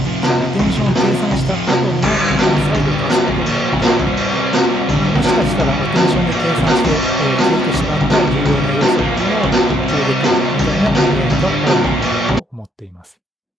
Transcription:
0.05 distorted electric guitar F2 C3 F3
0.23 distorted electric guitar F2 C3, snare, open hi-hat
0.42 distorted electric guitar F2 C3
0.59 distorted electric guitar F2 C3 F3, kick, open hi-hat
0.77 distorted electric guitar F2 C3, kick
0.86 kick
0.95 distorted electric guitar F2 C3, snare, open hi-hat
1.13 distorted electric guitar F2 C3 F3
1.31 distorted electric guitar F2 C3, kick, open hi-hat
1.50 distorted electric guitar F2 C3 F3
1.67 distorted electric guitar F2 C3, snare, open hi-hat
1.87 distorted electric guitar F2 C3
2.02 distorted electric guitar G2 D3, kick, crash
2.07 distorted electric guitar G3
2.21 distorted electric guitar G3
2.25 distorted electric guitar D3
2.30 kick
2.39 distorted electric guitar G2 D3, snare, crash
2.44 distorted electric guitar G3
2.57 kick
2.75 kick, crash
2.92 distorted electric guitar D3 G3
3.09 distorted electric guitar G2 D3, snare, crash
3.14 distorted electric guitar G3
3.28 distorted electric guitar F3 A#3, kick
3.32 distorted electric guitar A#2
3.45 distorted electric guitar A#2 F3, crash
3.49 distorted electric guitar A#3
3.63 distorted electric guitar A#3
3.69 distorted electric guitar F3
3.73 kick
3.81 distorted electric guitar A#2 F3, snare, crash
3.86 distorted electric guitar A#3
3.98 distorted electric guitar G3 C4, kick
4.02 distorted electric guitar C3
4.17 crash
4.33 distorted electric guitar C4
4.38 distorted electric guitar G3
4.53 distorted electric guitar C3 G3 C4, snare, crash
4.70 distorted electric guitar C4
4.74 distorted electric guitar G3
4.87 distorted electric guitar G2 D3, kick, crash
4.92 distorted electric guitar G3
5.05 distorted electric guitar G3
5.10 distorted electric guitar D3
5.16 kick
5.23 distorted electric guitar G2 D3, snare, crash
5.28 distorted electric guitar G3
5.42 kick
5.60 kick, crash
5.77 distorted electric guitar G3
5.82 distorted electric guitar D3
5.94 distorted electric guitar G2 D3, snare, crash
5.99 distorted electric guitar G3
6.13 distorted electric guitar A#2 F3 A#3, kick
6.31 distorted electric guitar A#2 F3, crash
6.35 distorted electric guitar A#3
6.48 distorted electric guitar A#3
6.52 distorted electric guitar F3
6.58 kick
6.65 distorted electric guitar A#2 F3, snare, crash
6.70 distorted electric guitar A#3
6.84 distorted electric guitar C3 G3 C4, kick, crash
7.03 crash
7.21 distorted electric guitar C4
7.25 distorted electric guitar G3
7.38 distorted electric guitar C3 G3, snare, crash
7.43 distorted electric guitar C4
7.56 distorted electric guitar C4
7.60 distorted electric guitar G3
7.74 distorted electric guitar G2 D3, kick, crash
7.79 distorted electric guitar G3
7.92 distorted electric guitar G3
7.96 distorted electric guitar D3
8.01 kick
8.10 distorted electric guitar G2 D3 G3, snare, crash
8.28 kick
8.46 kick, crash
8.63 distorted electric guitar G3
8.68 distorted electric guitar D3
8.81 distorted electric guitar G2 D3 G3, snare, crash
8.98 distorted electric guitar F3 A#3, kick
9.02 distorted electric guitar A#2
9.17 distorted electric guitar A#2 F3, crash
9.21 distorted electric guitar A#3
9.35 distorted electric guitar A#3
9.39 distorted electric guitar F3
9.44 kick
9.52 distorted electric guitar A#2 F3, snare, crash
9.57 distorted electric guitar A#3
9.70 distorted electric guitar G3 C4, kick
9.75 distorted electric guitar C3
9.88 crash
10.05 distorted electric guitar G3 C4
10.21 distorted electric guitar C3 G3, snare, crash
10.26 distorted electric guitar C4
10.41 distorted electric guitar C4
10.46 distorted electric guitar G3
10.57 distorted electric guitar G2 D3, kick, crash
10.63 distorted electric guitar G3
10.76 distorted electric guitar G3
10.81 distorted electric guitar D3
10.86 kick
10.94 distorted electric guitar G2 D3, snare, crash
10.98 distorted electric guitar G3
11.13 kick
11.30 kick, crash
11.48 distorted electric guitar G3
11.52 distorted electric guitar D3
11.65 distorted electric guitar G2 D3 G3, snare, crash
11.83 distorted electric guitar F3 A#3, kick
11.88 distorted electric guitar A#2
12.01 distorted electric guitar A#2 F3, crash
12.06 distorted electric guitar A#3
12.19 distorted electric guitar A#3
12.24 distorted electric guitar F3
12.29 kick

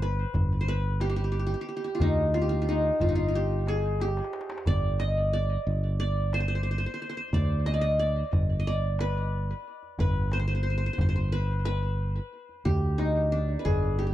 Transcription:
Already playing: fretless electric bass G1
0.02 qanun B4
0.34 fretless electric bass G1, darbuka dum
0.61 qanun C5
0.68 qanun B4, darbuka ka
0.84 darbuka ka
1.00 qanun G4, darbuka tek
1.09 qanun G4
1.16 qanun G4
1.24 qanun G4
1.32 qanun G4, darbuka ka
1.39 qanun G4
1.47 qanun G4
1.54 qanun G4
1.61 qanun G4
1.69 qanun G4
1.77 qanun G4
1.84 qanun G4, darbuka ka
1.95 qanun F4
2.00 fretless electric bass D2, qanun D#4, darbuka dum
2.34 qanun F4, darbuka tek
2.42 qanun G4
2.49 qanun F4, darbuka ka
2.62 qanun F4
2.69 qanun D#4
3.00 fretless electric bass G1, qanun F4, darbuka dum
3.09 qanun D#4
3.15 qanun F4, darbuka ka
3.28 qanun F4
3.33 qanun G4, darbuka ka
3.67 qanun G#4, darbuka tek
3.84 darbuka ka
4.00 qanun G4, darbuka tek
4.08 darbuka ka
4.17 darbuka tek
4.24 darbuka ka
4.33 darbuka tek
4.41 darbuka ka
4.50 darbuka tek
4.58 darbuka ka
4.66 fretless electric bass G1, qanun D5, darbuka dum
4.99 qanun D#5, darbuka tek
5.17 darbuka ka
5.33 qanun D5
5.67 fretless electric bass G1
5.99 qanun D5, darbuka ka
6.17 darbuka ka
6.33 qanun C5, darbuka tek
6.40 qanun C5
6.48 qanun C5
6.55 qanun C5
6.63 qanun C5, darbuka ka
6.71 qanun C5
6.78 qanun C5
6.86 qanun C5
6.94 qanun C5
7.02 qanun C5
7.09 qanun C5
7.16 qanun C5, darbuka ka
7.33 fretless electric bass D2, qanun D5, darbuka dum
7.66 qanun D#5, darbuka tek
7.74 qanun D5
7.81 qanun D#5, darbuka ka
7.99 qanun D5
8.33 fretless electric bass G1, darbuka dum
8.60 qanun D#5
8.67 qanun D5
8.83 darbuka ka
8.99 qanun B4, darbuka tek
9.33 darbuka ka
9.83 darbuka ka
9.99 fretless electric bass G1, qanun B4, darbuka dum
10.32 qanun C5, darbuka tek
10.39 qanun C5
10.48 qanun C5, darbuka ka
10.55 qanun C5
10.63 qanun C5
10.70 qanun C5
10.78 qanun C5
10.86 qanun C5
10.93 qanun C5
10.98 fretless electric bass G1, qanun C5, darbuka dum
11.09 qanun C5
11.16 qanun C5
11.32 qanun B4, darbuka ka
11.49 darbuka ka
11.65 qanun B4, darbuka tek
11.99 darbuka ka
12.49 darbuka ka
12.65 fretless electric bass D2, qanun G4, darbuka dum
12.98 qanun D#4, darbuka tek
13.32 qanun D4
13.59 qanun B4
13.65 fretless electric bass G1, qanun G#4, darbuka dum
13.83 darbuka ka
13.99 qanun G4
14.07 qanun G4

